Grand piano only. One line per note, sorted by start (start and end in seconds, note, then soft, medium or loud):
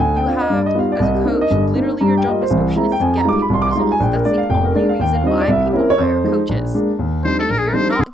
0.00 0.20 D2 medium
0.00 0.14 G#5 medium
0.16 0.25 G5 medium
0.25 0.40 C4 medium
0.25 0.40 D4 medium
0.25 0.41 F4 medium
0.25 0.40 F5 medium
0.41 0.50 D#5 medium
0.50 0.71 G2 medium
0.50 0.66 D5 medium
0.66 0.75 D#5 medium
0.74 0.90 G3 medium
0.74 0.90 B3 medium
0.74 0.90 D#4 medium
0.74 0.90 F4 medium
0.79 0.91 F5 medium
0.92 1.00 D5 medium
1.00 1.21 C2 medium
1.00 1.15 D#5 medium
1.15 1.24 G4 medium
1.24 1.40 A#3 medium
1.24 1.40 C4 medium
1.24 1.40 D4 medium
1.24 1.40 D#4 medium
1.28 1.40 A#4 medium
1.41 1.63 D#5 medium
1.50 1.71 G1 medium
1.50 1.71 G2 medium
1.75 1.90 A#3 medium
1.75 1.90 C4 medium
1.75 1.90 D4 medium
1.75 1.91 D#4 medium
2.01 2.21 G2 medium
2.01 2.21 G3 medium
2.01 2.14 A#5 medium
2.17 2.25 G5 medium
2.25 2.40 G3 medium
2.25 2.41 A#3 medium
2.25 2.41 F4 medium
2.25 2.41 D#5 medium
2.42 2.64 C5 medium
2.50 2.71 C2 medium
2.50 2.71 E3 medium
2.75 2.90 G#3 medium
2.75 2.90 A#3 soft
2.75 2.91 C4 medium
2.75 2.91 E4 medium
2.75 2.90 A#5 medium
2.92 3.00 G5 medium
3.00 3.21 F2 medium
3.00 3.21 F3 medium
3.00 3.14 G#5 medium
3.18 3.25 A#5 loud
3.24 3.40 G3 medium
3.24 3.40 G#3 medium
3.24 3.40 D#4 medium
3.24 3.40 F4 medium
3.29 3.40 D6 loud
3.42 3.50 B5 medium
3.49 3.70 C2 medium
3.54 3.59 C6 medium
3.62 3.67 D6 loud
3.71 3.90 G3 medium
3.71 3.76 C6 medium
3.75 3.90 G#3 medium
3.75 3.90 D#4 medium
3.75 3.91 F4 medium
3.75 3.91 A#5 medium
3.92 4.00 G#5 loud
4.00 4.21 A#1 medium
4.00 4.15 G5 medium
4.14 4.24 A#4 medium
4.25 4.40 G#3 medium
4.25 4.40 A#3 medium
4.25 4.40 D4 medium
4.25 4.39 D5 medium
4.38 4.48 F5 loud
4.50 4.70 F1 medium
4.50 4.64 G5 medium
4.65 4.74 A#4 medium
4.75 4.90 G#3 medium
4.75 4.90 A#3 medium
4.75 4.90 D4 medium
4.75 4.89 D5 medium
4.89 4.99 F5 medium
4.99 5.20 D#2 medium
4.99 5.14 G5 medium
5.15 5.24 F5 loud
5.23 5.39 G3 medium
5.23 5.39 C4 medium
5.23 5.40 D4 medium
5.23 5.39 D#4 medium
5.23 5.40 F4 medium
5.23 5.40 D#5 medium
5.40 5.49 D5 medium
5.47 5.69 C2 medium
5.47 5.48 D#5 medium
5.52 5.65 E5 medium
5.66 5.75 G4 medium
5.72 5.89 A#3 medium
5.72 5.89 C4 medium
5.72 5.89 C#4 medium
5.72 5.89 E4 medium
5.77 5.90 A#4 medium
5.90 5.99 C#5 loud
5.99 6.20 F2 medium
5.99 6.47 C5 medium
6.24 6.40 F3 medium
6.24 6.40 G#3 medium
6.24 6.40 D#4 medium
6.49 6.70 A#1 medium
6.74 6.90 G#3 medium
6.74 6.90 A#3 medium
6.74 6.90 D4 medium
6.99 7.20 D#2 medium
7.24 7.40 F3 soft
7.24 7.40 G3 soft
7.24 7.40 C4 soft
7.24 7.40 D4 soft
7.24 7.40 D#4 medium
7.49 7.71 A#1 medium
7.72 7.89 F3 medium
7.72 7.90 G3 medium
7.72 7.90 C4 soft
7.72 7.90 D4 medium
7.72 7.90 D#4 medium
7.99 8.04 D2 medium
7.99 8.04 D3 medium